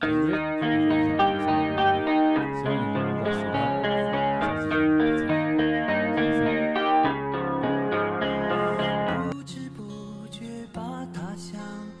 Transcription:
X:1
M:4/4
L:1/8
Q:1/4=103
K:Eb
V:1 name="Clean electric guitar"
E, E B, E G E G E | _D, A, F, A, _D A, D E, | E, B, E B, E B, E G | _D, F, A, F, A, F, A, F,, |]
V:2 name="Picked electric bass" clef=bass
E,,2 E, E,, G,, D,,2 z | _D,,2 _D, A,, D,, C,, D,, E,, | E,,2 E, E,, G,, D,,2 z | _D,,2 _D, A,, D,, C,, D,, F,,, |]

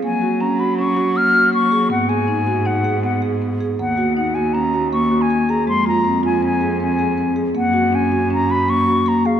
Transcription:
X:1
M:5/4
L:1/16
Q:1/4=160
K:Gb
V:1 name="Flute"
a4 b2 c'2 d'4 f'4 d'4 | g2 a6 g4 g2 z6 | g4 g2 a2 b4 d'3 a3 b2 | =c'2 b4 a2 a4 a6 z2 |
g4 a4 b2 c'2 d'4 b2 f2 |]
V:2 name="Marimba"
B,2 G2 D2 G2 D2 G2 B,2 G2 B,2 A2 | C2 A2 E2 G2 E2 A2 C2 A2 C2 A2 | B,2 G2 E2 G2 D2 G2 B,2 G2 B,2 A2 | A,2 F2 =C2 F2 C2 A2 C2 A2 C2 A2 |
B,2 G2 D2 G2 D2 G2 B,2 G2 B,2 A2 |]
V:3 name="Cello" clef=bass
G,16- G,4 | A,,16- A,,4 | E,,16- E,,4 | F,,16- F,,4 |
G,,16- G,,4 |]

